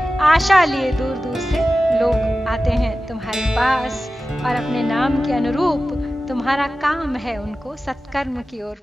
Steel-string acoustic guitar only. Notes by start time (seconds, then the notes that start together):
Already playing: D2 C4 F#4
0.36 G2
0.40 G4
0.74 D4
0.96 F2
1.33 G2 F4
1.53 A2 E4
1.92 A3
2.12 A2 A3
2.77 A2
3.23 F#3
3.33 A3
3.47 A2
3.92 G4
4.19 D2
4.29 D3
4.39 F#3
4.50 C4
4.57 D4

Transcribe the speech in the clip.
आशा लिए दूर दूर से लोग आते हैं तुम्हारे पास और अपने नाम के अनुरूप तुम्हारा काम है उनको सत्कर्म की ओर